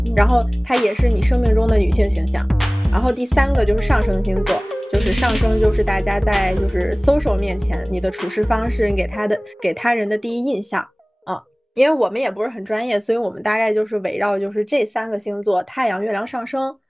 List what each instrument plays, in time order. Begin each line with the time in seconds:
Already playing: 808-style bass A#1
0.06 closed hi-hat
0.18 808-style bass A#1, kick, closed hi-hat
0.29 closed hi-hat
0.41 closed hi-hat
0.53 closed hi-hat
0.76 clap, closed hi-hat
0.87 closed hi-hat
0.98 808-style bass A#1, kick, closed hi-hat
1.10 closed hi-hat
1.22 808-style bass A#1, kick, closed hi-hat
1.34 closed hi-hat
1.45 808-style bass A#1, kick, closed hi-hat
1.69 808-style bass C2, kick, closed hi-hat
1.80 closed hi-hat
1.92 808-style bass C2, kick, closed hi-hat
2.04 closed hi-hat
2.15 closed hi-hat
2.27 closed hi-hat
2.39 closed hi-hat
2.50 808-style bass G2, kick
2.62 clap, closed hi-hat
2.73 closed hi-hat
2.85 808-style bass C2, kick, closed hi-hat
2.97 closed hi-hat
3.08 closed hi-hat
3.20 closed hi-hat
3.32 808-style bass C2, kick, closed hi-hat
3.55 808-style bass D#1, synth pluck D#5, kick, closed hi-hat
3.66 closed hi-hat
3.78 synth pluck G#4, closed hi-hat
3.90 808-style bass D#1, kick, closed hi-hat
4.01 synth pluck A#4, closed hi-hat
4.13 closed hi-hat
4.25 closed hi-hat
4.36 synth pluck G#4
4.48 synth pluck G4, clap, closed hi-hat
4.59 closed hi-hat
4.71 synth pluck C5, closed hi-hat
4.83 closed hi-hat
4.94 808-style bass D#1, synth pluck A#4, kick, snare, closed hi-hat
5.00 snare
5.06 snare, closed hi-hat
5.12 snare
5.18 808-style bass D#2, snare, closed hi-hat
5.23 snare
5.29 808-style bass D#1, snare
5.35 snare
5.41 808-style bass F1, synth pluck F4, kick, closed hi-hat
5.52 closed hi-hat
5.64 808-style bass F1, synth pluck G#4, kick, closed hi-hat
5.76 closed hi-hat
5.87 synth pluck A#4, closed hi-hat
5.99 closed hi-hat
6.11 808-style bass G#1, closed hi-hat
6.22 808-style bass F1, synth pluck G#4, kick
6.34 synth pluck F4, clap, closed hi-hat
6.45 closed hi-hat
6.57 808-style bass C2, synth pluck A#4, kick, closed hi-hat
6.69 closed hi-hat
6.80 synth pluck G#4, closed hi-hat
6.92 closed hi-hat
7.04 808-style bass F1, kick, closed hi-hat
7.27 808-style bass A#1, synth pluck A#4, kick, closed hi-hat
7.39 closed hi-hat
7.50 synth pluck G#4, closed hi-hat
7.62 808-style bass A#1, kick, closed hi-hat
7.73 synth pluck A#4, closed hi-hat
7.85 closed hi-hat
7.97 closed hi-hat
8.08 synth pluck G#4
8.20 synth pluck F4, clap, closed hi-hat
8.31 closed hi-hat
8.43 808-style bass A#1, synth pluck A#4, kick, closed hi-hat
8.55 closed hi-hat
8.66 808-style bass A#1, synth pluck G#4, kick, closed hi-hat
8.78 closed hi-hat
8.90 808-style bass A#1, kick, closed hi-hat
9.13 synth pluck C5
9.36 synth pluck G#4
9.59 synth pluck A#4
9.94 synth pluck G#4
10.06 synth pluck G4
10.29 synth pluck C5
10.53 synth pluck A#4
10.99 synth pluck D#5
11.22 synth pluck G#4
11.46 synth pluck A#4
11.81 synth pluck G#4
11.92 synth pluck G4
12.15 synth pluck C5
12.39 synth pluck A#4